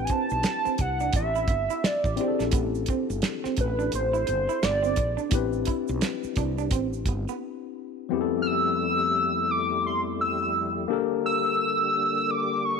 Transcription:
Already playing: tine electric piano C4 D4 E4 G4 B4
0.05 analog synth lead G#5, closed hi-hat
0.09 clean electric guitar C4, analog synth lead A5, kick, shaker
0.30 fretless electric bass B1, shaker
0.43 finger snap, snare, closed hi-hat, shaker
0.65 clean electric guitar C4, muted fretless electric bass stroke, shaker
0.78 fretless electric bass C2, analog synth lead F#5, muted clean electric guitar stroke, kick, closed hi-hat, shaker
1.00 clean electric guitar D4, shaker
1.13 fretless electric bass A1, analog synth lead E5, kick, closed hi-hat, shaker
1.35 clean electric guitar E4, shaker
1.48 fretless electric bass G1, muted clean electric guitar stroke, kick, closed hi-hat
1.70 clean electric guitar E4, shaker
1.84 analog synth lead D5, finger snap, muted fretless electric bass stroke, muted clean electric guitar stroke, snare, closed hi-hat, shaker
2.04 fretless electric bass A1, kick, shaker
2.16 tine electric piano C4 D4 E4 G4, closed hi-hat
2.21 clean electric guitar C4, tine electric piano G#4
2.28 tine electric piano A4
2.39 fretless electric bass A#1, clean electric guitar D4, snare, shaker
2.51 fretless electric bass A1, clean electric guitar B3, kick, closed hi-hat, shaker
2.75 shaker
2.86 clean electric guitar C4, kick, closed hi-hat, shaker
3.10 fretless electric bass G1, shaker
3.22 finger snap, snare, closed hi-hat, shaker
3.44 clean electric guitar C4, muted fretless electric bass stroke, snare, shaker
3.57 fretless electric bass A1, muted clean electric guitar stroke, kick, closed hi-hat, shaker
3.61 analog synth lead B4
3.79 clean electric guitar D4, shaker
3.92 fretless electric bass A1, analog synth lead C5, closed hi-hat, shaker
4.13 clean electric guitar E4, shaker
4.27 fretless electric bass G1, muted clean electric guitar stroke, closed hi-hat, shaker
4.49 clean electric guitar E4, shaker
4.63 fretless electric bass G1, analog synth lead D5, finger snap, snare, closed hi-hat, shaker
4.83 clean electric guitar C4, shaker
4.96 fretless electric bass A#1, muted clean electric guitar stroke, kick, closed hi-hat
5.17 clean electric guitar D4, shaker
5.29 fretless electric bass A1, tine electric piano B3 D4 E4, kick, closed hi-hat, shaker
5.34 tine electric piano C4 G4 B4
5.53 shaker
5.65 clean electric guitar E4, kick, closed hi-hat
5.88 fretless electric bass B1, shaker
6.01 finger snap, muted clean electric guitar stroke, snare, closed hi-hat, shaker
6.24 muted fretless electric bass stroke, shaker
6.36 fretless electric bass C2, clean electric guitar D4, kick, closed hi-hat, shaker
6.58 clean electric guitar D4, shaker
6.71 fretless electric bass A1, clean electric guitar C4, kick, closed hi-hat, shaker
6.93 shaker
7.06 fretless electric bass G1, muted clean electric guitar stroke, kick, closed hi-hat
7.28 clean electric guitar B3, shaker
8.09 tonewheel organ F2 G3 A3 E4 G4, tine electric piano F3 B3 C4 E4
8.13 tine electric piano G4 G#4
8.21 tine electric piano A4
8.42 analog synth lead F6
8.47 analog synth lead E6
9.51 analog synth lead D6
9.87 analog synth lead C6
10.21 analog synth lead E6
10.88 tonewheel organ D3 A#3, tine electric piano A#3 D4 G4
10.92 tine electric piano A4 A#4
11.26 analog synth lead E6
12.31 analog synth lead D6
12.65 analog synth lead C#6

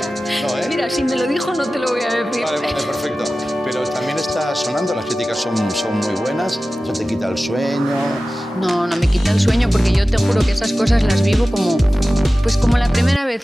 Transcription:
Already playing: horn section G#3 C4 F4 C5, analog synth pad G#3 C4 D#4 C5, ambient pad F4 C5 G#5
0.02 shaker
0.16 shaker
0.26 shaker
0.49 shaker
0.62 shaker
0.72 shaker
0.95 shaker
1.08 shaker
1.18 shaker
1.41 shaker
1.54 shaker
1.64 horn section A3 D4 F#4 D5, analog synth pad A3 D4 F#4 D5, ambient pad F#4, shaker
1.87 shaker
2.01 shaker
2.10 shaker
2.33 shaker
2.47 shaker
2.55 ambient pad D5 A5, shaker
2.79 shaker
2.93 shaker
3.03 shaker
3.26 shaker
3.39 shaker
3.49 shaker
3.72 shaker
3.85 shaker
3.95 shaker
4.18 shaker
4.31 shaker
4.41 shaker
4.64 shaker
4.78 shaker
4.87 shaker
5.10 shaker
5.24 shaker
5.33 analog synth pad A#3 D#4 G4 C5, horn section A#3 C4 D#4 G4 C5, ambient pad D#4, shaker
5.56 shaker
5.63 ambient pad C5
5.70 shaker
5.79 shaker
6.02 shaker
6.16 shaker
6.26 shaker
6.49 shaker
6.62 shaker
6.72 shaker
6.95 shaker
7.08 shaker
7.18 noise sweep
8.70 clap
8.93 clap
9.02 wobble bass G1, analog synth pad A#3 D4 G4 D5, ambient pad G4, kick, closed hi-hat, crash, shaker
9.16 closed hi-hat
9.25 fm bass G2, open hi-hat, shaker
9.39 shaker
9.48 wobble bass A#1, kick, snare, closed hi-hat, shaker
9.62 closed hi-hat
9.72 open hi-hat, shaker
9.82 ambient pad D5, closed hi-hat, shaker
9.95 fm bass F1, kick, closed hi-hat, shaker
10.08 closed hi-hat
10.18 wobble bass G2, open hi-hat, shaker
10.31 closed hi-hat, shaker
10.40 kick, snare, closed hi-hat, shaker
10.54 closed hi-hat
10.64 open hi-hat, shaker
10.77 closed hi-hat, shaker
10.87 wobble bass G1, kick, closed hi-hat, shaker
11.00 closed hi-hat
11.10 fm bass G2, open hi-hat, shaker
11.24 shaker
11.33 kick, snare, closed hi-hat, shaker
11.47 closed hi-hat
11.56 open hi-hat, shaker
11.70 closed hi-hat, shaker
11.79 wobble bass G1, kick, closed hi-hat, shaker
11.93 closed hi-hat
12.02 open hi-hat, shaker
12.16 closed hi-hat, shaker
12.25 fm bass G1, kick, snare, closed hi-hat, shaker
12.39 closed hi-hat
12.49 open hi-hat, shaker
12.62 wobble bass G1, closed hi-hat, shaker
12.71 wobble bass F1, analog synth pad G#3 C4 F4 C5, ambient pad F4, kick, closed hi-hat, shaker
12.85 closed hi-hat
12.95 fm bass F2, open hi-hat, shaker
13.08 shaker

